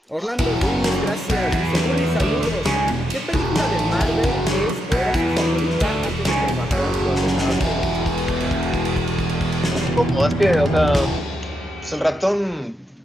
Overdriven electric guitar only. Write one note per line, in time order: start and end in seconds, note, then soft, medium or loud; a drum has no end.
0.40 0.61 E2 medium
0.40 0.62 B2 medium
0.40 0.62 E3 loud
0.62 1.07 F#2 medium
0.62 1.07 C#3 medium
0.62 1.07 F#3 medium
1.08 muted overdriven electric guitar stroke medium
1.30 1.52 B2 medium
1.30 1.53 F#3 medium
1.30 1.53 B3 medium
1.53 2.20 E3 medium
1.53 2.21 B3 loud
1.53 2.21 E4 loud
2.21 2.43 D3 loud
2.21 2.44 A3 loud
2.21 2.44 D4 loud
2.44 2.62 E2 medium
2.44 2.62 B2 medium
2.65 2.88 C#3 medium
2.65 2.88 G#3 medium
2.65 2.88 C#4 medium
2.89 3.07 E2 medium
2.89 3.07 B2 medium
3.34 3.56 E2 medium
3.34 3.56 B2 medium
3.34 3.57 E3 loud
3.57 4.01 A2 medium
3.57 4.01 E3 medium
3.57 4.02 A3 loud
4.01 4.23 E2 medium
4.01 4.24 B2 loud
4.01 4.24 E3 loud
4.25 4.69 F#2 medium
4.25 4.69 C#3 loud
4.25 4.69 F#3 medium
4.70 muted overdriven electric guitar stroke medium
4.92 5.14 B2 medium
4.92 5.14 F#3 loud
4.92 5.14 B3 loud
5.15 5.81 E3 medium
5.15 5.82 B3 loud
5.15 5.82 E4 loud
5.83 6.04 D3 medium
5.83 6.04 A3 loud
5.83 6.04 D4 loud
6.06 6.23 E2 medium
6.06 6.23 B2 medium
6.27 6.48 C#3 medium
6.27 6.49 G#3 medium
6.27 6.49 C#4 medium
6.49 6.67 E2 medium
6.49 6.67 B2 medium
6.72 7.59 F#2 loud
6.72 7.61 C#3 medium
6.72 7.61 F#3 medium
7.60 10.93 E2 medium
7.60 10.96 B2 loud
7.60 10.98 E3 medium
10.94 11.15 E2 medium
10.94 11.16 B2 loud
10.98 11.17 E3 loud